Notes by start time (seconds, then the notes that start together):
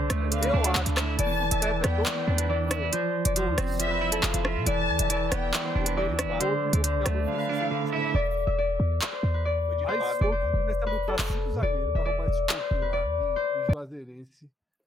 Already playing: D3 C5 D5
0.10 D2 A3, cross-stick, closed hi-hat
0.32 D3 F5, closed hi-hat
0.42 B4, closed hi-hat
0.54 D2 D4
0.64 A4, closed hi-hat
0.75 D2 D3, clap
0.86 D2, closed hi-hat
0.97 E4 E5, cross-stick, clap
1.19 E1 E3 D5 A5, closed hi-hat
1.51 E1 E5, closed hi-hat
1.62 E3 D5, closed hi-hat
1.84 E2 B3 G5, cross-stick, closed hi-hat
2.06 E3, clap
2.17 C5
2.27 E2 D4
2.38 B4, closed hi-hat
2.49 E3 D5
2.71 E4, cross-stick, closed hi-hat
2.93 F3 C5, closed hi-hat
3.25 F1 D5, closed hi-hat
3.36 F3 C5, closed hi-hat
3.47 F2
3.58 F1 C4, cross-stick, closed hi-hat
3.79 F3 E5, closed hi-hat
3.90 B4
4.01 E4
4.12 A4, closed hi-hat
4.23 F1 F3 F5, clap
4.34 F1, closed hi-hat
4.45 F4 E5, cross-stick
4.56 C3
4.66 E1 E3 D5 A5, closed hi-hat
4.88 E2
4.99 E1 E5, closed hi-hat
5.10 E3 D5, closed hi-hat
5.32 E1 B3 G5, cross-stick, closed hi-hat
5.54 E3, clap
5.64 C5
5.75 E1 D4
5.86 B4, closed hi-hat
5.97 E3 D5
6.08 E2
6.19 E4, cross-stick, closed hi-hat
6.24 E1
6.40 D3 C5, closed hi-hat
6.73 D2 D5, closed hi-hat
6.84 D3 C5, closed hi-hat
6.95 C2
7.06 D2 A3, cross-stick, closed hi-hat
7.27 D3 F5
7.38 B4
7.49 D4
7.60 A4
7.71 D3
7.92 E4 E5
8.14 E1 D5
8.47 E1 E5
8.58 D5
8.80 E2
9.01 clap
9.12 C5
9.23 E2
9.34 B4
9.45 D5
9.88 C5
10.21 F1 D5
10.32 C5
10.43 F2
10.54 F1
10.87 B4
11.08 A4
11.19 F1, clap
11.30 F1
11.51 C3
11.62 E1 D5
11.84 E2
11.95 E1 E5
12.05 D5
12.27 E1
12.49 clap
12.60 C5
12.71 E1
12.82 B4
12.93 D5
13.03 E2
13.20 E1
13.36 C5
13.69 D2 D5